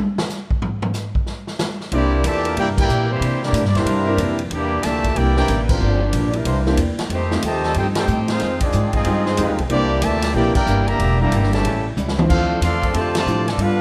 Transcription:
0.18 snare
0.29 snare, hi-hat pedal
0.51 kick
0.62 floor tom
0.82 floor tom
0.94 snare, hi-hat pedal
1.15 kick
1.26 snare
1.47 snare
1.59 snare, hi-hat pedal
1.80 snare
1.91 C2 C3 E3 G3 A#3 C4 D4 E4 G4 A#4 C5 D5, ride
1.95 E4
2.24 E2 A#2 C3 E3 A3 A#3 D4 G4 D5 E5 A5, hi-hat pedal, ride
2.45 A#3 D4 E4 A#4, ride
2.56 G2 C3 E3 A#3 D4 E4 G4 A#4 D5 G5, ride
2.78 A#3 E4 G4 A#4 D5 G5, kick, crash
2.88 A#2 C3 E3 A#3 D4, hi-hat pedal
3.10 E3 G3 A#3 C4 E4 G4 C5
3.20 C3 E3 A#3, ride
3.25 D4
3.42 G3 A#3 D4 E4 G4 D5, snare
3.53 A2 C3 E3 A#3 D4, hi-hat pedal, ride
3.63 G2, snare
3.68 D5
3.75 E2 G3 A#3 D4 E4 G4 A#4 C5 E5, snare, ride
3.85 G2 C3 E3 A#3, ride
3.89 D4
4.07 C4 D4 E4 G4 A#4
4.17 F2 C3 E3 A#3 D4, hi-hat pedal, ride
4.39 ride
4.50 E2 C3 E3 G3 A#3 D4 E4 G4 D5, ride
4.83 D2 A#2 C3 E3 A3 A#3 D4 G4 D5 E5 A5, snare, hi-hat pedal, ride
5.04 kick, ride
5.16 C2 C3 E3 A#3 D4 E4 G4 A#4 D5 G5, ride
5.36 A#3 C4 D4 E4 G4 A#4 D5 G5, snare
5.48 A1 C3 E3 A#3 D4, hi-hat pedal, ride
5.63 B4
5.69 D3 F3 G3 A#3 C4 D4 F4 G4 A#4 C5, kick, crash
5.80 G1 G2 F3 A#3 D4
6.03 F3 A#3 D4 F4 G4 D5
6.13 A#1 G2 F3 A#3 D4, hi-hat pedal, ride
6.33 G3 A#3 D4 E4 G4 A#4 E5, ride
6.45 C2 C3 E3 A#3 D4 E4 C5, ride
6.66 A#3 C4 D4 E4 G4, snare
6.77 E2 C3 E3 A#3 D4, hi-hat pedal, ride
6.98 muted upright bass stroke, snare, ride
7.09 F2 D#3 F3 A3 C4 D#4 G4, ride
7.14 A3 D#4 G4 C5
7.31 A3 C4 D#4 F4 G4, snare
7.42 D#2 C3 D#3 F3 A3 D#4 G4 D#5 A5, hi-hat pedal, ride
7.46 G4 C5
7.63 G3 D#4 F4 A4, snare
7.74 G2 F3 A3 C4 D#4 G4 A4 C5 G5, ride
7.95 G3 C4 D#4 F4 G4 A4 C5 G5, snare, ride
8.07 A2 F3 A3 D#4 G4, hi-hat pedal
8.28 D#3 G#3 C4 D#4 F4 C5, snare, ride
8.39 F2 D#3 G#3 C4 D#4 F4 C5, snare, ride
8.60 D#3 G#3 C4 D4 F4 G#4 D5, kick, ride
8.72 F2 G#2 D#3 G#3 C4, hi-hat pedal
8.93 C4 D#4 F4 G#4 D#5, kick, ride
9.05 F2 G2 D#3 G#3 C4 D#4 F4 G4, ride
9.25 G#3 D#4 F4 C5, snare
9.37 F2 D#3 G#3 C4 D#4 F4 G4, hi-hat pedal, ride
9.48 D#2
9.58 C2, ride
9.69 C2 C3 E3 G3 A#3 C4 D4 E4 G4 C5 D5, ride
10.02 D2 A#2 C3 E3 A3 A#3 D4 G4 D5 E5 A5, hi-hat pedal, ride
10.22 snare, ride
10.34 A#1 C3 E3 A#3 C4 D4 E4 G4 A#4 D5 G5
10.55 A#3 D4 E4 G4 A#4 D5 G5, muted upright bass stroke, kick, crash
10.66 G1 C3 E3 A#3 D4, hi-hat pedal
10.88 D3 G3 A#3 G4 D5 E5 A#5, ride
10.99 E1 E3 A#3 D4 G4, ride
11.20 D3 G3 A#3 D4 E4 G4 D5 E5 A#5
11.32 G1 E3 A#3 D4 G4, hi-hat pedal, ride
11.43 snare
11.53 C#3 E3 A3 G4 C#5 E5 A5, snare, ride
11.64 A1 A2 G3 C#4 E4 A4, ride
11.68 C#4 E4
11.97 C#2 A2 G3 C#4 E4, hi-hat pedal, high tom
12.08 snare
12.18 F3 C4 D4 E4 C5, mid tom
12.29 D2 D3 A3 C4 D4 F4 A4 C5 F5, kick, crash
12.61 E2 D3 A3 C4 F4 A4 D5 F5 C6, hi-hat pedal, ride
12.83 F3 C4 D4 A4, kick, ride
12.93 F2 C3 D3 F3 A3 C4 F4 A4 C5 D5 A5, ride
13.15 C3 F3 A3 F4 C5 D5 A5, snare, ride
13.26 A2 D3 F3 C4 D4 E4 F4 A4, hi-hat pedal
13.48 F3 A3 C4 D4 F4 A4 D5, snare, ride
13.58 G2 G3 B3 D4 F4 A4, ride
13.62 D4 A4 B4 F5

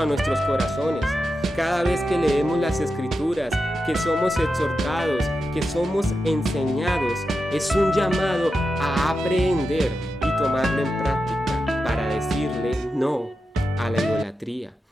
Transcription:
Already playing: A1 A2 D3 A3 D4 F#4
0.08 snare
0.17 G1 G2 B4 D5 E5 G5, kick, snare
0.40 snare
0.60 D3 G3 B3 G4, kick, snare, hi-hat pedal
0.81 B3 G4, snare
1.02 D2 A2 D5, kick, snare
1.23 snare
1.44 B2, kick, snare, hi-hat pedal
1.65 snare
1.75 snare
1.85 C2 C3 G4 D5 E5, kick, snare
2.07 snare
2.11 C5
2.27 E3 G3 C4 E4, kick, snare, hi-hat pedal
2.48 snare
2.69 G2 C3, kick, snare
2.90 snare
3.11 G2, kick, snare, hi-hat pedal
3.33 snare
3.52 A1 A2 G4 C5 E5 F#5, kick, snare
3.75 A4, snare
3.94 E3 A3 C4 E4 E5, kick, snare, hi-hat pedal
4.16 snare
4.36 E1 B2 C5, kick, snare
4.58 snare
4.78 C3, kick, snare, hi-hat pedal
4.99 D5, snare
5.19 D2 D3 F#4 A4 D5, kick, snare
5.41 snare
5.62 D3 A3 D4 F#4, kick, snare, hi-hat pedal
5.83 snare
6.04 A1 A2, kick, snare
6.25 snare
6.45 D3 A3 D4 F#4, kick, snare, hi-hat pedal
6.66 D4 F#4, snare
6.87 G1 G2 F#4 B4 D5, kick, snare
7.07 G4, snare
7.28 D3 G3 B3 G4 D5, kick, snare, hi-hat pedal
7.51 snare
7.61 snare
7.70 D2 D3 E5, kick, snare
7.92 snare
8.11 D3 G3 B3 G4 D5, kick, snare, hi-hat pedal
8.34 B3 G4, snare
8.44 snare
8.53 E1 E2 G4 B4, kick, snare
8.57 E5
8.76 snare
8.97 E3 G3 B3 E4, kick, snare, hi-hat pedal
9.16 E5, snare
9.37 C2 F#2 G5, kick, snare
9.58 D5, snare
9.79 B1 G2 B4, kick, snare, hi-hat pedal
10.01 snare
10.21 A1 A2 G4 B4 E5, kick, snare
10.43 A4, snare
10.47 C#5
10.63 A1 E3 A3 C#4 E4 C#5, kick, snare, hi-hat pedal
10.84 A4, snare
11.05 B1 B2, kick, snare
11.27 snare
11.47 C#2 C#3, kick, snare, hi-hat pedal
11.68 E4, snare
11.88 D2 D3 F#4 A4 C#5 E5, kick, snare
12.10 D5, snare
12.15 F#5
12.30 D3 A3 D4 F#4, kick, snare, hi-hat pedal
12.52 snare
12.73 kick, crash
13.56 G1 G2 A4 D5 F#5, kick, snare
13.77 G5, snare
13.96 D3 G3 D4 G4 E5, snare, hi-hat pedal
14.19 snare

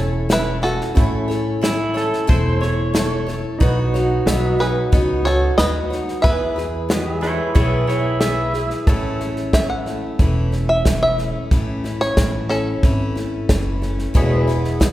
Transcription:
Already playing: E1 C#4 E4 A4 C#5 E5
0.00 E4 A4
0.29 A3 E4 A4 B4 C#5, snare, hi-hat pedal
0.62 E4 F#4 A4 C#5, snare
0.81 snare
0.95 A1 A3 C#4 E4 A4 C#5 B5, kick, snare
1.28 E4 A4 C#5, snare
1.61 A3 E4 A4 C#5, snare, hi-hat pedal
1.94 E4 A4 C#5, snare
2.13 snare
2.27 E1 A3 E4 A4 C5, kick, snare
2.61 E4 A4 C#5, snare
2.94 A3 E4 A4 C#5, snare, hi-hat pedal
3.27 E4 A4 C#5, snare
3.58 B1 B3 D#4 F#4, kick, snare
3.62 B4 C#5
3.94 D#4 F#4 C#5, snare
4.26 B1 B3 D#4 F#4 B4 C#5 E5, snare, hi-hat pedal
4.47 D#5
4.59 D#4 F#4 G#4 B4 C#5, snare
4.92 C#2 B3 D#4 F#4 C#5, kick, snare
5.25 D#4 F#4 A4 C#5, snare
5.58 D#2 B3 D#4 F#4 B4 C#5 D#5, snare, hi-hat pedal
5.90 D#4 F#4 C#5, snare
6.08 snare
6.22 E2 E3 B3 E4 G#4 B4 E5, kick, snare
6.27 B4
6.56 E4 G#4 B4, snare
6.89 B3 E4 F#4 G#4 B4, snare, hi-hat pedal
6.93 D#5
7.13 G#4 E5
7.21 E4 G#4 B4 C#5, snare
7.55 B1 E3 B3 E4 G#4 B4 C#5, kick, snare
7.87 E4 G#4 B4 C#5, snare
8.21 B3 E4 G#4 B4 E5, snare, hi-hat pedal
8.54 E4 G#4 B4, snare
8.70 snare
8.86 A1 A2 E3 A3 C#4 E4 A4 C#5 E5, kick, snare
9.20 A3 C#4 E4, snare
9.36 snare
9.53 E3 A3 C#4 E4 E5, kick, snare, hi-hat pedal
9.70 F#5
9.86 A3 C#4 E4, snare
10.19 E1 A2 E3 A3 C#4 E4, kick, snare
10.52 A3 C#4 E4, snare
10.69 E5
10.85 E3 A3 C#4 E4, kick, snare, hi-hat pedal
11.03 E5
11.18 A3 C#4 E4, snare
11.51 A1 A2 E3 A3 C#4 E4, kick, snare
11.84 A3 C#4 E4, snare
12.01 C#5, snare
12.17 A1 E3 A3 C#4 E4, kick, snare, hi-hat pedal
12.49 A3 C#4 E4 A4, snare
12.83 G#1 E3 A3 C#4 E4, kick, snare
13.16 A3 C#4 E4, snare
13.49 F#1 E3 A3 C#4 E4, kick, snare, hi-hat pedal
13.82 A3 C#4 E4, snare
13.99 snare
14.14 E1 E2 B2 E3 G#3 B3 E4 G#4 C#5, kick, snare
14.18 E5
14.42 B4
14.48 E3 G#3 B3 E4, snare
14.64 snare
14.80 E3 G#3 B3 E4, kick, snare, hi-hat pedal

